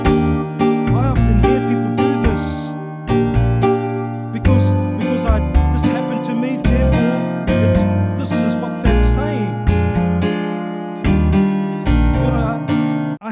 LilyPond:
<<
  \new Staff \with { instrumentName = "Nylon-string guitar" } { \time 4/4 \key ees \major \tempo 4 = 109 << { <bes d' g'>8 r8 <bes d' g'>4 r8 <bes d' g'>4 <bes d' g'>8~ | <bes d' g'>4 r8 <bes d' g'>4 <bes d' g'>4. | <f b d'>4 <f b d'>4. <f b d'>4. | <f bes ees'>8 <f bes ees'>4 <f bes ees'>4. <f bes ees'>4 |
<aes d' f'>4. <aes d' f'>4 <aes d' f'>4. | <g d' f'>8 <g d' f'>4 <ees bes d'>4. <ees bes d'>4 | } \\ { ees2 bes,2 | ees2 bes,2 | g,2 d2 | c2 g,2 |
bes,2 f2 | ees2 c2 | } >> }
  \new Staff \with { instrumentName = "Upright bass" } { \clef bass \time 4/4 \key ees \major ees,8 r4 bes,,8 bes,,8 r4. | ees,8 r4 bes,,8 bes,,8 r4. | g,8 r4 d,8 d,8 r4. | c,8 r4 g,8 g,8 r4. |
bes,,8 r4 f,8 f,8 r4. | ees,8 r4 bes,,8 c,8 r4. | }
>>